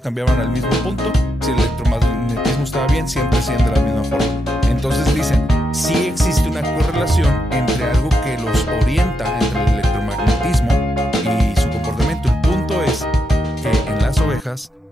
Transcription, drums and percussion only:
0.27 kick medium
0.27 closed hi-hat medium
0.55 closed hi-hat medium
0.71 snare loud
0.71 closed hi-hat medium
0.98 snare soft
0.98 closed hi-hat medium
1.14 kick medium
1.14 closed hi-hat medium
1.42 closed hi-hat medium
1.58 kick medium
1.58 snare loud
1.58 closed hi-hat medium
1.85 kick medium
1.85 closed hi-hat medium
2.02 kick loud
2.02 closed hi-hat medium
2.29 closed hi-hat medium
2.45 snare loud
2.45 closed hi-hat medium
2.72 closed hi-hat medium
2.89 kick medium
2.89 closed hi-hat medium
3.16 closed hi-hat medium
3.32 kick medium
3.32 snare loud
3.32 closed hi-hat medium
3.58 kick medium
3.58 closed hi-hat medium
3.75 kick loud
3.75 closed hi-hat medium
4.04 closed hi-hat medium
4.19 snare loud
4.19 closed hi-hat medium
4.46 snare soft
4.46 closed hi-hat medium
4.63 kick medium
4.63 closed hi-hat medium
4.77 snare soft
4.91 closed hi-hat medium
5.06 kick medium
5.06 snare loud
5.06 closed hi-hat medium
5.33 kick medium
5.33 closed hi-hat medium
5.50 kick loud
5.50 closed hi-hat medium
5.78 closed hi-hat medium
5.94 snare loud
5.94 closed hi-hat medium
6.20 kick medium
6.20 closed hi-hat medium
6.37 kick medium
6.37 closed hi-hat medium
6.51 snare soft
6.65 closed hi-hat medium
6.80 kick medium
6.80 snare medium
6.95 mid tom medium
7.10 floor tom loud
7.24 kick medium
7.24 closed hi-hat medium
7.52 closed hi-hat medium
7.68 snare loud
7.68 closed hi-hat medium
7.94 kick medium
7.94 closed hi-hat medium
8.11 kick medium
8.11 closed hi-hat medium
8.25 snare soft
8.38 closed hi-hat medium
8.54 kick medium
8.54 snare loud
8.54 closed hi-hat medium
8.81 kick medium
8.81 closed hi-hat medium
8.98 kick loud
8.98 closed hi-hat medium
9.25 closed hi-hat medium
9.40 snare loud
9.40 closed hi-hat medium
9.67 kick medium
9.67 closed hi-hat medium
9.83 kick medium
9.83 closed hi-hat medium
10.11 closed hi-hat medium
10.27 kick medium
10.27 snare loud
10.27 closed hi-hat medium
10.53 kick medium
10.53 closed hi-hat medium
10.70 kick loud
10.70 closed hi-hat medium
10.98 closed hi-hat medium
11.13 snare loud
11.13 closed hi-hat medium
11.40 kick medium
11.40 closed hi-hat medium
11.56 kick medium
11.56 closed hi-hat medium
11.71 snare soft
11.84 closed hi-hat medium
12.00 kick medium
12.00 snare loud
12.00 closed hi-hat medium
12.26 kick medium
12.26 closed hi-hat medium
12.44 kick loud
12.44 closed hi-hat medium
12.71 closed hi-hat medium
12.87 snare loud
12.87 closed hi-hat medium
13.14 kick medium
13.14 closed hi-hat medium
13.30 kick medium
13.30 closed hi-hat medium
13.44 snare soft
13.57 closed hi-hat medium
13.73 kick medium
13.73 snare loud
13.73 closed hi-hat medium
14.00 kick medium
14.00 closed hi-hat medium
14.17 kick loud
14.17 closed hi-hat medium

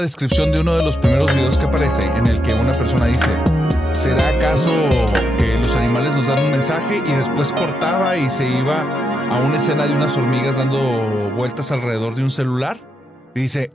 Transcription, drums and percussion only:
0.32 kick loud
0.32 closed hi-hat medium
0.56 closed hi-hat medium
0.80 closed hi-hat medium
1.04 kick loud
1.04 closed hi-hat soft
1.12 closed hi-hat medium
1.20 closed hi-hat medium
1.28 clap loud
1.28 closed hi-hat medium
1.52 kick loud
1.52 closed hi-hat medium
1.77 closed hi-hat medium
2.01 closed hi-hat medium
2.25 kick loud
2.25 closed hi-hat medium
2.49 closed hi-hat medium
2.73 closed hi-hat medium
2.98 kick loud
2.98 closed hi-hat soft
3.06 closed hi-hat medium
3.14 closed hi-hat medium
3.22 clap loud
3.22 closed hi-hat medium
3.46 kick loud
3.46 closed hi-hat medium
3.70 kick loud
3.70 closed hi-hat medium
3.95 closed hi-hat medium
4.19 kick loud
4.19 closed hi-hat medium
4.43 closed hi-hat medium
4.67 closed hi-hat medium
4.91 kick loud
4.91 closed hi-hat soft
4.99 closed hi-hat medium
5.07 closed hi-hat medium
5.15 clap loud
5.15 closed hi-hat medium
5.40 kick medium
5.40 closed hi-hat medium
5.64 closed hi-hat medium
5.88 closed hi-hat medium

